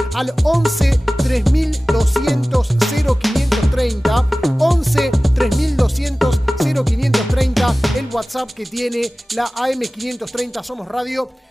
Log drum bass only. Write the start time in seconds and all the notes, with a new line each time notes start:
Already playing: B1
0.11 B2
0.38 B1
0.81 B1
0.92 A1
1.19 B1
1.46 B1
1.89 B1
2.27 B2
3.36 B1
3.63 C2
4.05 C2
4.43 C3
4.71 C2
5.13 C2
5.25 B1
5.52 C2
5.79 C2
6.22 C2
6.60 C3
7.57 E2
7.68 C2
7.84 C2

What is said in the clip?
al 11 3200 0530. 11 3200 0530, el WhatsApp que tiene la AM530 Somos Radio.